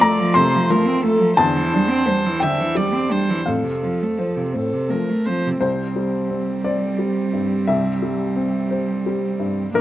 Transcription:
Already playing: upright piano F2 F3 C6, viola D5
0.00 upright piano A3 A#5, cello A3
0.20 cello F3
0.34 cello C3, upright piano A3 C6, viola C5
0.55 cello F3
0.70 upright piano F3, cello A3, viola A#4
0.87 cello C4
1.04 upright piano A3, cello A3, viola A4
1.21 cello F3
1.37 upright piano E2 A5, cello D3, viola C5
1.57 cello E3
1.72 cello G3, upright piano D4
1.90 cello C4
2.06 cello G3, upright piano C5
2.26 cello E3
2.40 cello D3, upright piano D4 G5, viola E5
2.60 cello E3
2.75 upright piano G3, cello G3, viola D5
2.94 cello C4
3.10 cello G3, upright piano D4, viola C5
3.30 cello E3
3.46 upright piano F2 F5, cello A2, viola A4
3.64 cello C3
3.82 cello F3, upright piano C4
4.02 cello A3
4.19 cello F3, upright piano C5
4.37 cello C3
4.53 cello A2, upright piano C4, viola A4
4.74 cello C3
4.89 cello F3, upright piano A3, viola A#4
5.10 cello A3
5.26 cello F3, upright piano C4, viola C5
5.47 cello C3
5.61 upright piano C2 C5, cello G3, viola C4
5.96 upright piano G3
6.30 upright piano C4
6.64 upright piano C5 D5
6.99 upright piano G3
7.33 upright piano G2
7.67 upright piano C2 E5
8.02 upright piano G3
8.36 upright piano C4
8.71 upright piano C5
9.06 upright piano G3
9.40 upright piano G2
9.74 upright piano A#1 A#4, cello A#3, viola D4

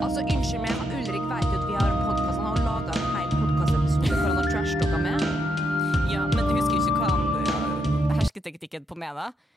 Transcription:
Already playing: fingered electric bass C2, tine electric piano C3 A#3 D#4 D#5 F5, clean electric guitar C3 F3 D#4, analog synth pad F4 A#4 F5 A#5
0.30 clean electric guitar A#3, kick, closed hi-hat
0.67 clean electric guitar F3, snare, closed hi-hat
1.05 clean electric guitar D#4, soft synth lead D#6, closed hi-hat
1.42 clean electric guitar A#3, kick, closed hi-hat
1.77 tine electric piano C3 A#3, kick, closed hi-hat
1.81 fingered electric bass C2, clean electric guitar C3 D#4, tine electric piano D#4 D#5
1.85 tine electric piano F5
2.17 clean electric guitar F3, closed hi-hat
2.56 clean electric guitar A#3, kick, closed hi-hat
2.93 clean electric guitar F3, soft synth lead D#6, snare, closed hi-hat
3.31 fingered electric bass D2, clean electric guitar D#4, closed hi-hat
3.68 fingered electric bass D2, clean electric guitar A#3, kick, closed hi-hat
4.03 tine electric piano D#3 D4, clean electric guitar D#3, analog synth pad D4 G4, kick, closed hi-hat
4.07 fingered electric bass D#2, clean electric guitar F4, tine electric piano G4, soft synth lead F6
4.11 tine electric piano E5
4.18 tine electric piano F5
4.43 clean electric guitar G3, soft synth lead A6, closed hi-hat
4.82 clean electric guitar D4, soft synth lead G6, kick, closed hi-hat
5.14 soft synth lead E6
5.19 clean electric guitar G3, snare, closed hi-hat
5.23 soft synth lead F6
5.57 clean electric guitar F4, closed hi-hat
5.94 clean electric guitar C4, kick, closed hi-hat
6.13 clean electric guitar D4
6.30 fingered electric bass C2, tine electric piano C3 A3, clean electric guitar C3 D4, analog synth pad C5 A5, kick, closed hi-hat
6.35 tine electric piano D4 D5, soft synth lead D6
6.42 tine electric piano D4
6.70 clean electric guitar D#3, closed hi-hat
7.08 clean electric guitar G3, kick, closed hi-hat
7.28 clean electric guitar A3
7.46 clean electric guitar D#3, snare, closed hi-hat
7.84 fingered electric bass D2, clean electric guitar D4, closed hi-hat
8.21 fingered electric bass A#1, clean electric guitar A3, kick, closed hi-hat

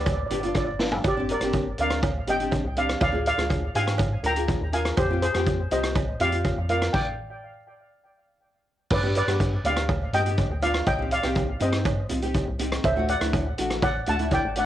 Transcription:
Already playing: analog synth bass D2, nylon-string guitar B3 D4 G4
0.04 steel pan D5, kick, closed hi-hat, cowbell
0.12 steel pan D5
0.20 steel pan D5
0.27 nylon-string guitar B3, steel pan D5, closed hi-hat
0.31 analog synth bass G1, nylon-string guitar D4 G4, steel pan D5
0.41 nylon-string guitar B3 D4 F4, steel pan D5, closed hi-hat
0.49 steel pan D5
0.55 steel pan D5, kick, cross-stick, closed hi-hat, cowbell
0.65 analog synth bass G1, steel pan D5
0.79 nylon-string guitar B3 D4 F4, snare
0.92 floor tom
1.04 analog synth bass G1, steel pan G4, kick, closed hi-hat, cowbell
1.08 steel pan D5
1.16 nylon-string guitar C4 D4 G4
1.29 steel pan A#4 D5, closed hi-hat
1.41 analog synth bass G1, nylon-string guitar C4 D4 G4, cross-stick, closed hi-hat
1.53 kick, closed hi-hat, cowbell
1.78 analog synth bass D2, nylon-string guitar C4 D4 A#4, steel pan D5 F5, closed hi-hat
1.90 cross-stick, closed hi-hat
2.03 kick, closed hi-hat, cowbell
2.27 analog synth bass G1, nylon-string guitar C4 D4 G4, steel pan D#5 G5, closed hi-hat
2.39 nylon-string guitar C4 D4 G4, closed hi-hat
2.51 kick, closed hi-hat, cowbell
2.64 analog synth bass C2
2.76 nylon-string guitar C4 D4 G4, steel pan D5 F5, closed hi-hat
2.89 cross-stick, closed hi-hat
3.01 analog synth bass D2, steel pan D5 F5, kick, closed hi-hat, cowbell
3.12 nylon-string guitar D4 F4 G#4
3.26 steel pan D5 F5, closed hi-hat
3.37 analog synth bass D2, nylon-string guitar D4 F4 G#4, cross-stick, closed hi-hat
3.50 kick, closed hi-hat, cowbell
3.75 analog synth bass G#2, nylon-string guitar D4 F4 G4, steel pan F5 G#5, closed hi-hat
3.87 cross-stick, closed hi-hat
3.98 kick, closed hi-hat, cowbell
4.23 analog synth bass D2, nylon-string guitar D4 F4 A#4, steel pan G5 A#5, closed hi-hat
4.36 nylon-string guitar D4 F4 G#4, closed hi-hat
4.48 kick, closed hi-hat, cowbell
4.61 analog synth bass D#2
4.72 nylon-string guitar D4 F4 A#4, steel pan F5 G#5, closed hi-hat
4.85 cross-stick, closed hi-hat
4.97 analog synth bass F2, steel pan G4 C5, kick, closed hi-hat, cowbell
5.10 nylon-string guitar C4 F4 G4
5.22 steel pan G#4 C5, closed hi-hat
5.34 analog synth bass F2, nylon-string guitar C4 F4 G4, cross-stick, closed hi-hat
5.46 kick, closed hi-hat, cowbell
5.71 analog synth bass C2, nylon-string guitar C4 F4 G4, steel pan C5 D#5, closed hi-hat
5.83 cross-stick, closed hi-hat
5.95 kick, closed hi-hat, cowbell
6.20 analog synth bass F2, nylon-string guitar C4 F4 G4, steel pan D5 F5, closed hi-hat
6.32 nylon-string guitar C4 F4 G4, closed hi-hat
6.44 kick, closed hi-hat, cowbell
6.57 analog synth bass F2
6.69 nylon-string guitar C4 F4 A#4, steel pan D5 F5, closed hi-hat
6.82 cross-stick, closed hi-hat
6.93 steel pan D5 G5, kick, crash
8.90 analog synth bass G2, steel pan B4 D5, kick, crash, cowbell
9.03 nylon-string guitar B3 D4 G4
9.15 steel pan B4 D5, closed hi-hat
9.27 analog synth bass G2, nylon-string guitar B3 D4 G4, cross-stick, closed hi-hat
9.40 kick, closed hi-hat, cowbell
9.64 analog synth bass D2, nylon-string guitar B3 D4 G4, steel pan D5 F5, closed hi-hat
9.76 cross-stick, closed hi-hat
9.89 kick, closed hi-hat, cowbell
10.13 analog synth bass G2, nylon-string guitar B3 D4 G4, steel pan D#5 G5, closed hi-hat
10.26 nylon-string guitar B3 D4 G4, closed hi-hat
10.37 kick, closed hi-hat, cowbell
10.50 analog synth bass D2
10.62 nylon-string guitar B3 D4 F4, steel pan D5 F5, closed hi-hat
10.74 cross-stick, closed hi-hat
10.86 analog synth bass C2, steel pan D#5 G5, kick, closed hi-hat, cowbell
10.99 nylon-string guitar C4 D#4 G4
11.11 steel pan D5 F5, closed hi-hat
11.23 analog synth bass C2, nylon-string guitar C4 D#4 G4, cross-stick, closed hi-hat
11.35 kick, closed hi-hat, cowbell
11.60 analog synth bass G2, nylon-string guitar C4 D#4 G4, steel pan C5 D#5, closed hi-hat
11.72 cross-stick, closed hi-hat
11.85 kick, closed hi-hat, cowbell
12.09 analog synth bass C2, nylon-string guitar C4 D#4 F4, closed hi-hat
12.22 nylon-string guitar C4 D#4 G4, closed hi-hat
12.34 kick, closed hi-hat, cowbell
12.47 analog synth bass C2
12.59 nylon-string guitar C4 D#4 G4, closed hi-hat
12.72 cross-stick, closed hi-hat
12.84 analog synth bass D2, steel pan C5 E5, kick, closed hi-hat, cowbell
12.96 nylon-string guitar A3 D4 F#4
13.08 steel pan D5 F#5, closed hi-hat
13.21 analog synth bass D2, nylon-string guitar A3 D4 E4, cross-stick, closed hi-hat
13.33 kick, closed hi-hat, cowbell
13.58 analog synth bass A1, nylon-string guitar A3 D4 F#4, closed hi-hat
13.70 cross-stick, closed hi-hat
13.82 steel pan D5 F#5, kick, closed hi-hat, cowbell
14.06 analog synth bass D2, nylon-string guitar A3 D4 F#4, steel pan F#5 A5, closed hi-hat
14.19 nylon-string guitar A3 D4 E4, closed hi-hat
14.31 steel pan D5 G5, kick, closed hi-hat, cowbell
14.44 analog synth bass G#1
14.56 nylon-string guitar A3 D4 F#4, steel pan D5 F#5, closed hi-hat

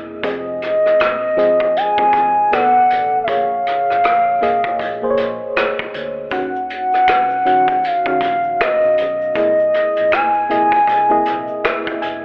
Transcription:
Already playing: fingered electric bass E1, fm electric piano C3 A#3 E4 G#4 D#5
0.23 fingered electric bass F1, fm electric piano F3 C4 G#4 D#5, soft synth lead D#5, kick, closed hi-hat
0.62 cross-stick, closed hi-hat
0.86 cross-stick
1.00 fingered electric bass A#1, cross-stick, closed hi-hat
1.37 fingered electric bass G#1, fm electric piano F3 C4 G#4 D#5, closed hi-hat
1.60 kick
1.77 soft synth lead G#5, closed hi-hat
1.98 fm electric piano F3 C4 G#4 D#5, kick
2.13 fingered electric bass G#1, kick, cross-stick, closed hi-hat
2.51 fingered electric bass B1, fm electric piano B2 B3 A4 D5, soft synth lead F#5, cross-stick, closed hi-hat
2.77 fingered electric bass A1
2.90 fingered electric bass A1, closed hi-hat
3.24 fm electric piano A#2 A#3, soft synth lead E5, kick
3.28 fingered electric bass A#1, fm electric piano G#4 C#5, soft synth lead F5, closed hi-hat
3.67 cross-stick, closed hi-hat
3.90 fingered electric bass G#1, cross-stick
4.04 fingered electric bass A#1, cross-stick, closed hi-hat
4.41 fingered electric bass C2, fm electric piano A#2 A#3 G#4 D#5, closed hi-hat
4.64 kick
4.79 fingered electric bass A#1, kick, closed hi-hat
5.02 fm electric piano A#2 A#3 G#4 C5
5.10 fm electric piano C#5
5.17 fingered electric bass A#1, cross-stick, closed hi-hat
5.56 cross-stick, closed hi-hat
5.79 kick
5.94 fingered electric bass D2, closed hi-hat
6.30 fingered electric bass D#2, fm electric piano D#3 C#4 F#4 F#5, soft synth lead F#5, kick, closed hi-hat, shaker
6.56 shaker
6.70 closed hi-hat, shaker
6.92 cross-stick, shaker
7.08 fingered electric bass C2, finger snap, cross-stick, closed hi-hat, shaker
7.30 shaker
7.45 fingered electric bass A#1, fm electric piano D#3 C#4 F#4 F#5, closed hi-hat
7.68 kick, closed hi-hat, shaker
7.84 soft synth lead F5, closed hi-hat, shaker
8.06 fm electric piano D#3 C#4 F#4 F5, kick, shaker
8.21 fingered electric bass A#1, kick, cross-stick, closed hi-hat, shaker
8.43 shaker
8.61 soft synth lead D#5, finger snap, cross-stick, closed hi-hat, shaker
8.83 fingered electric bass C#2, shaker
8.98 fingered electric bass B1, closed hi-hat, shaker
9.21 shaker
9.35 fingered electric bass C2, fm electric piano C3 A#3 E4 G#4 D#5, soft synth lead D#5, kick, closed hi-hat, shaker
9.60 shaker
9.74 cross-stick, closed hi-hat, shaker
9.96 fingered electric bass A#1, closed hi-hat, shaker
10.12 fingered electric bass G#1, soft synth lead G#5, finger snap, cross-stick, closed hi-hat, shaker
10.34 shaker
10.49 fingered electric bass A#1, fm electric piano C3 A#3 E4 G#4 D#5, closed hi-hat
10.72 kick, closed hi-hat, shaker
10.87 fingered electric bass C2, kick, closed hi-hat, shaker
11.10 fm electric piano C3 A#3 E4 G#4 D#5, shaker
11.26 fingered electric bass A#1, cross-stick, closed hi-hat, shaker
11.48 shaker
11.64 fm electric piano E5, finger snap, cross-stick, closed hi-hat, shaker
11.87 kick, shaker
12.02 fingered electric bass E1, fm electric piano G#5, closed hi-hat, shaker

